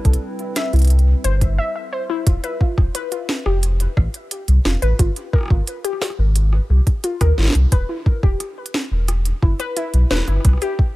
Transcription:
Already playing: G3 C4 E4 B4
0.05 C2 A4, kick, cross-stick, closed hi-hat
0.13 closed hi-hat
0.39 closed hi-hat
0.56 E5, snare, closed hi-hat
0.73 C2 E4, closed hi-hat
0.76 closed hi-hat
0.79 closed hi-hat
0.82 closed hi-hat
0.85 closed hi-hat
0.87 closed hi-hat
0.90 closed hi-hat
0.99 closed hi-hat
1.24 G1 C5, closed hi-hat
1.41 kick, closed hi-hat
1.58 E5
1.76 E5
1.93 C5
2.10 E4
2.27 F1 F4, kick, closed hi-hat
2.44 B4, closed hi-hat
2.61 F4, kick
2.78 F1, kick, cross-stick
2.95 B4, closed hi-hat
3.12 F4, closed hi-hat
3.29 snare
3.46 F1 G4, cross-stick
3.63 closed hi-hat
3.80 closed hi-hat
3.97 A1, kick, cross-stick
4.14 closed hi-hat
4.31 closed hi-hat
4.48 C2, closed hi-hat
4.65 F1 F4, cross-stick, snare
4.82 A1 B4, closed hi-hat
4.99 G#1 F4, kick, closed hi-hat
5.16 closed hi-hat
5.33 A#4, kick, cross-stick
5.36 cross-stick
5.38 cross-stick
5.41 cross-stick
5.43 cross-stick
5.46 cross-stick
5.48 G#1 F4, kick, cross-stick
5.67 closed hi-hat
5.84 G4, cross-stick, closed hi-hat
5.93 cross-stick
6.02 cross-stick, snare
6.10 cross-stick
6.19 G#1
6.36 closed hi-hat
6.53 cross-stick
6.70 C2
6.87 kick, closed hi-hat
7.04 F4, closed hi-hat
7.21 D#2 A#4, kick, cross-stick, closed hi-hat
7.38 G#1 F4, snare
7.40 snare
7.43 snare
7.45 snare
7.48 snare
7.50 snare
7.52 C2, snare, closed hi-hat
7.72 E1 B4, kick, cross-stick, closed hi-hat
7.89 E4
8.06 kick
8.23 E1 G4, kick
8.40 cross-stick, closed hi-hat
8.66 closed hi-hat
8.74 snare
8.91 E1
9.08 cross-stick, closed hi-hat
9.25 closed hi-hat
9.43 G1 E4, kick
9.60 B4, cross-stick, closed hi-hat
9.77 E4, closed hi-hat
9.94 B1, closed hi-hat
10.11 E1 B4, snare
10.13 snare
10.16 snare
10.18 snare
10.20 snare
10.23 snare
10.25 G1 E4, cross-stick, snare, closed hi-hat
10.32 cross-stick
10.36 cross-stick
10.40 cross-stick
10.45 C2, kick, cross-stick, closed hi-hat
10.49 cross-stick
10.53 cross-stick
10.57 cross-stick
10.62 G4, closed hi-hat
10.79 kick

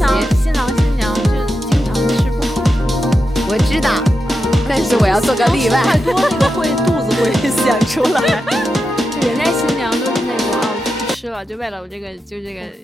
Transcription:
Already playing: D#4 G#4 A#4 G5 A#5 C6
0.08 G#3 D#4 F4 C5 D#5 F5, open hi-hat, tambourine
0.22 snare, closed hi-hat, tambourine
0.31 kick, closed hi-hat, tambourine, high conga
0.44 tambourine
0.55 snare, open hi-hat, tambourine
0.68 A#4, closed hi-hat, tambourine, high conga
0.78 kick, snare, closed hi-hat, tambourine
0.92 tambourine
1.01 G#3 D#4 F4 C5, open hi-hat, tambourine, high conga
1.15 G#3 D#4 F4 C5, snare, closed hi-hat, tambourine
1.25 D#4 G#4, kick, closed hi-hat, tambourine
1.39 G#4, tambourine
1.48 open hi-hat, tambourine, high conga
1.62 closed hi-hat, tambourine
1.69 C3 A#3 D#4 G4 A#4 C5, kick, snare, closed hi-hat, tambourine
1.86 closed hi-hat, tambourine, high conga
1.94 C3 A#3 D#4 G4 A#4 C5, open hi-hat, tambourine
2.09 G5, snare, closed hi-hat, tambourine
2.19 kick, closed hi-hat, tambourine, high conga
2.32 tambourine
2.42 snare, open hi-hat, tambourine
2.56 F4, closed hi-hat, tambourine, high conga
2.65 kick, snare, closed hi-hat, tambourine
2.79 C3 A#3 D#4 G4 C5, tambourine
2.89 open hi-hat, tambourine, high conga
3.02 C3 A#3 D#4 G4 C5, closed hi-hat, tambourine
3.12 kick, closed hi-hat, tambourine
3.27 tambourine
3.36 snare, open hi-hat, tambourine, high conga
3.50 closed hi-hat, tambourine
3.59 G#3 D#4 F4 C5, kick, snare, closed hi-hat, tambourine
3.73 closed hi-hat, tambourine, high conga
3.78 G#4
3.83 G#3 D#4 F4 C5 D#5, open hi-hat, tambourine
3.96 closed hi-hat, tambourine
4.06 F5, kick, closed hi-hat, tambourine, high conga
4.20 tambourine
4.29 snare, open hi-hat, tambourine
4.43 A#4, closed hi-hat, tambourine, high conga
4.53 kick, snare, closed hi-hat, tambourine
4.66 tambourine
4.76 G#3 D#4 F4 C5, open hi-hat, tambourine, high conga
4.90 G#3 D#4 F4 C5, snare, closed hi-hat, tambourine
4.99 G#3 D#4 F4 C5, kick, closed hi-hat, tambourine
5.14 G#4, tambourine
5.23 G#4, snare, open hi-hat, tambourine, high conga
5.37 closed hi-hat, tambourine
5.46 C3 A#3 E4 G4 C5, kick, snare, closed hi-hat, tambourine
5.60 A#4, closed hi-hat, tambourine, high conga
5.70 C3 A#3 E4 G4 C5, open hi-hat, tambourine
5.84 snare, closed hi-hat, tambourine
5.94 kick, closed hi-hat, tambourine, high conga
6.08 C6, tambourine
6.17 snare, open hi-hat, tambourine
6.23 G5
6.30 E4, closed hi-hat, tambourine, high conga
6.40 kick, snare, closed hi-hat, tambourine
6.54 C3 A#3 E4 G4 C5, closed hi-hat, tambourine
6.64 E4, open hi-hat, tambourine, high conga
6.78 C3 A#3 E4 G4 E5, closed hi-hat, tambourine
6.87 C3 A#3 E4 G4 E5, kick, closed hi-hat, tambourine
7.01 tambourine
7.10 snare, open hi-hat, tambourine, high conga
7.25 closed hi-hat, tambourine
7.34 G#3 D#4 F4 A#4 C5 A#5, kick, snare, closed hi-hat, tambourine, riser
7.48 closed hi-hat, tambourine, high conga
7.57 G#3 D#4 F4 C5 D#5, snare, open hi-hat, tambourine
7.71 G#4, closed hi-hat, tambourine
7.81 kick, snare, closed hi-hat, tambourine, high conga
7.94 tambourine
7.99 F5
8.05 snare, open hi-hat, tambourine
8.18 A#4, closed hi-hat, tambourine, high conga
8.28 kick, snare, closed hi-hat, tambourine
8.42 tambourine
8.51 G#3 D#4 F4 C5, snare, open hi-hat, tambourine, high conga
8.65 G#3 D#4 F4 C5, closed hi-hat, tambourine
8.75 G#3 D#4 F4 G#4 C5, kick, snare, closed hi-hat, tambourine
8.89 G#4, tambourine
8.98 snare, open hi-hat, tambourine, high conga
9.12 closed hi-hat, tambourine
9.20 C3 A#3 D#4 G4 A#4 C5, kick, snare, closed hi-hat, tambourine
9.26 G5
9.36 closed hi-hat, tambourine, high conga
9.45 C3 A#3 D#4 G4 A#4 C5, snare, open hi-hat, tambourine
9.59 closed hi-hat, tambourine
9.68 kick, snare, closed hi-hat, tambourine, high conga
9.83 tambourine
9.92 snare, open hi-hat, tambourine
10.06 F4, closed hi-hat, tambourine, high conga
10.15 kick, snare, closed hi-hat, tambourine
10.29 C3 A#3 D#4 G4 C5, tambourine
10.39 snare, open hi-hat, tambourine, high conga
10.52 C3 A#3 D#4 G4 C5, closed hi-hat, tambourine
10.62 kick, snare, closed hi-hat, tambourine
10.76 tambourine
10.86 snare, open hi-hat, tambourine, high conga
11.00 closed hi-hat, tambourine
11.09 G#3 D#4 F4 C5, kick, snare, closed hi-hat, tambourine

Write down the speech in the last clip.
新郎新郎新娘就经常吃不好什么的。我知道，嗯，但是我要做个例外太多那个会肚子会 显出来。就人家新娘都是那种啊，我就不吃了，就为了我这个就这个